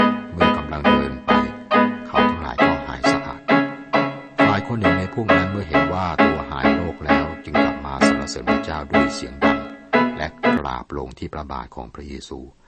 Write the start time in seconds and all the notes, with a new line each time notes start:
0.40 G#2 B3 G#4 D#5
0.84 G#2 B3 G#4 D#5
1.28 G#2 B3 G#4 D#5
1.71 G#2 B3 G#4 D#5
2.15 G#2 B3 G#4 D#5
2.58 C#3 C#4 G#4 E5
3.04 C#3 C#4 G#4 E5
3.48 C#3 C#4 G#4 E5
3.93 C#3 C#4 G#4 E5
4.38 C#3 C#4 G#4 E5
4.84 C#3 C#4 G#4 E5
5.29 C#3 C#4 G#4 E5
5.74 C#3 C#4 G#4 E5
6.19 A2 C#4 G#4 E5
6.63 A2 C#4 G#4 E5
7.08 A2 C#4 G#4 E5
7.54 A2 C#4 G#4 E5
8.00 A2 C#4 G#4 E5
8.47 A2 C#4 G#4 E5
8.93 A2 C#4 G#4 E5
9.42 A2 C#4 G#4 E5
9.93 B2 B3 G#4 E5
10.43 B2 B3 G#4 E5